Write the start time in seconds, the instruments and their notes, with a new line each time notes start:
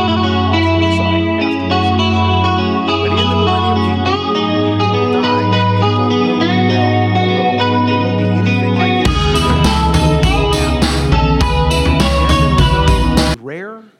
Already playing: analog synth pad F#2 F#3 A3 E4 G#4, clean electric guitar E4
0.08 clean electric guitar E4
0.16 clean electric guitar F#4
0.23 clean electric guitar C#4 F#4
0.53 clean electric guitar E4
0.82 clean electric guitar E4
1.41 clean electric guitar C#4
1.70 clean electric guitar C#4 F#4
1.99 clean electric guitar E4
2.44 clean electric guitar F#4
2.58 clean electric guitar C#4
2.88 clean electric guitar E4 G#4
3.17 clean electric guitar E4 G#4
3.47 clean electric guitar F#4
3.76 clean electric guitar C#4
4.06 clean electric guitar C#4 G#4
4.34 analog synth pad G#2 F#3 B3 D#4, clean electric guitar D#4
4.80 clean electric guitar G#4
4.94 clean electric guitar B3
5.23 clean electric guitar D#4 B4
5.52 clean electric guitar D#4 B4
5.82 clean electric guitar G#4
6.10 clean electric guitar B3
6.40 clean electric guitar B3 F#4
6.70 analog synth pad C#4, clean electric guitar D#4
7.15 clean electric guitar F#4
7.29 clean electric guitar B3
7.58 clean electric guitar D#4 B4
7.87 clean electric guitar D#4
8.46 clean electric guitar B3
8.76 clean electric guitar B3 F#4
9.05 analog synth bass C#2, analog synth pad C#3 E3 B3 C#4 D#5, clean electric guitar G#4, kick, floor tom, crash, tambourine
9.34 clean electric guitar E4, tambourine
9.50 floor tom
9.64 analog synth bass C#2, clean electric guitar A4, snare, tambourine
9.94 clean electric guitar D#4, floor tom, tambourine
10.23 clean electric guitar E4 G#4, kick, floor tom, tambourine
10.52 clean electric guitar D#4, tambourine
10.82 snare, tambourine
11.12 analog synth bass B1, clean electric guitar C#4 A4, floor tom
11.40 analog synth bass C#2, clean electric guitar G#4 B4, kick, floor tom, tambourine
11.70 clean electric guitar E4, tambourine
11.85 floor tom
12.00 analog synth bass C#2, clean electric guitar C#5, snare, tambourine
12.29 clean electric guitar D#4 C#5, floor tom, tambourine
12.58 analog synth bass C#2, clean electric guitar E4 B4, kick, floor tom, tambourine
12.88 clean electric guitar D#4, kick, tambourine
13.17 snare, tambourine